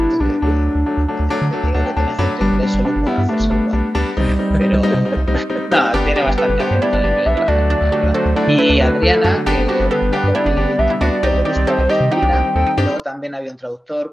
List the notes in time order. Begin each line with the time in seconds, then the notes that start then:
Already playing: G3 B3 D4 E4
0.20 B1 G3 B3 D4
0.42 D2 F#3 A3 D4
0.64 D4
0.75 D2
0.86 F#3 A3 D4
0.97 D2
1.08 F#3 A3 D4
1.19 D2
1.30 F#3 A3 D4
1.41 D3
1.52 F#3 A3 D4
1.63 D2
1.75 D2 F#3 A3 D4 F#5
1.86 G5
1.97 D2 F#3 A3 D4 A5
2.19 F#2 F#3 A3 D4 B5
2.41 G1 G3 B3 D4
2.52 G1
2.62 G3 B3 D4
2.74 G1
2.85 G3 B3 D4
2.96 G1
3.06 G3 B3 E4
3.18 G2
3.29 G3 A3 B3 D4
3.40 G1
3.50 G1 G3 B3 D4
3.73 B1 G3 B3 D4
3.95 D2 G3 B3 D4
4.17 C2 G3 C4 D#4
4.28 C2
4.39 G3 C4 D#4
4.50 C2
4.61 G3 C4 D#4
4.72 C2
4.83 G3 C4 D#4
4.94 C3
5.05 G3 C4 D#4
5.16 C2
5.27 C2 G3 C4 D#4
5.50 G3 C4 D#4
5.71 G3 C4 D#4
5.94 G1 D3 G3 B3 D4 G4
6.05 G1
6.16 B3 D4 G4
6.27 G1
6.38 B3 D4 G4 A4 B4
6.49 G1
6.59 B3 D4 G4 C5
6.71 G2
6.81 B3 D4 E4 G4 D5
6.93 G1 D4
7.04 G1 B3 D4 G4
7.26 B1 B3 D4 G4 E5
7.37 E4
7.48 D2 F#3 A3 D4 F#4 D5
7.70 D4
7.81 D2
7.92 A3 D4 F#4 G4
8.03 D2
8.14 A3 D4 F#4 A4 C5
8.25 D2
8.36 A3 D4 E4 F#4 D5
8.47 D3
8.58 A3 D4 E4 B4
8.69 D2 D4
8.80 D2 A3 D4 F#4 B4
9.02 D2 A3 D4 A4
9.14 E4
9.24 F#2 A3 D4 F#4
9.46 G1 G3 B3 D4 G4
9.58 G1
9.68 B3 D4 F#4 G4
9.80 G1
9.91 B3 D4 G4 A4 B4
10.02 G1
10.13 B3 D4 G4
10.24 G2
10.35 B3 D4 E4 G4 D5
10.46 G1 D4
10.57 G1 B3 D4 G4
10.79 B1 B3 D4 G4 E5
10.90 E4
11.01 D2 B3 D4 F#4 D5
11.23 C2 D#3 C4 D#4 G4
11.34 C2
11.45 C4 D#4 G4 D5
11.56 C2
11.67 C4 D#4 G4 A4 C5
11.78 C2
11.89 C4 D#4 G4 D#5
12.00 C3
12.11 C4 D#4 G4 G5
12.22 C2 D4
12.33 C2 C4 D#4 G4
12.55 D#2 C4 D#4 A4 G5
12.66 D#4
12.78 G2 C4 D4 D#4 G4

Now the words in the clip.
ok. A veces digo que tiene acento inglés solo por hacerse el guay. Pero no, tiene bastante acento inglés Graham, la verdad. Y Adriana, que una compi también periodista de Argentina, y luego también había un traductor